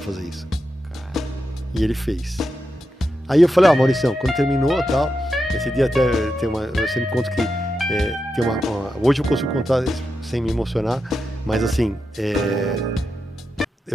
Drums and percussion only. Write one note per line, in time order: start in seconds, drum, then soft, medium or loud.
0.32 closed hi-hat medium
0.52 kick loud
0.52 closed hi-hat medium
0.94 snare soft
0.94 closed hi-hat medium
1.15 snare loud
1.15 closed hi-hat medium
1.57 closed hi-hat medium
1.76 kick loud
1.76 closed hi-hat medium
2.18 closed hi-hat medium
2.39 kick medium
2.39 snare loud
2.39 closed hi-hat medium
2.81 closed hi-hat medium
3.01 kick loud
3.01 closed hi-hat medium
3.43 closed hi-hat medium
3.63 snare loud
3.63 closed hi-hat medium
4.05 closed hi-hat medium
4.26 kick loud
4.26 closed hi-hat medium
4.68 closed hi-hat medium
4.88 snare loud
4.88 closed hi-hat medium
5.30 closed hi-hat medium
5.50 kick loud
5.50 closed hi-hat medium
5.92 snare soft
5.92 closed hi-hat medium
6.12 snare loud
6.12 closed hi-hat medium
6.55 closed hi-hat medium
6.75 kick loud
6.75 closed hi-hat medium
7.17 closed hi-hat medium
7.37 snare loud
7.37 closed hi-hat medium
7.79 closed hi-hat medium
7.99 kick loud
7.99 closed hi-hat medium
8.42 closed hi-hat medium
8.62 snare loud
8.62 closed hi-hat medium
9.04 closed hi-hat medium
9.24 kick loud
9.24 closed hi-hat medium
9.66 closed hi-hat medium
9.86 snare loud
9.86 closed hi-hat medium
10.29 closed hi-hat medium
10.48 kick loud
10.48 closed hi-hat medium
10.91 snare soft
10.91 closed hi-hat medium
11.11 snare loud
11.11 closed hi-hat medium
11.53 closed hi-hat medium
11.73 kick loud
11.73 closed hi-hat medium
12.15 closed hi-hat medium
12.35 kick medium
12.35 snare loud
12.35 closed hi-hat medium
12.77 closed hi-hat medium
12.97 kick loud
12.97 closed hi-hat medium
13.38 closed hi-hat medium
13.59 snare loud
13.59 closed hi-hat medium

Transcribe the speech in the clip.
fazer isso. Caramba. E ele fez. Aí eu falei: Ó, Maurição, quando terminou tal, esse dia até tem uma. Eu sempre conto que é, tem uma, uma- Hoje eu consigo contar sem me emocionar, mas assim. é, eu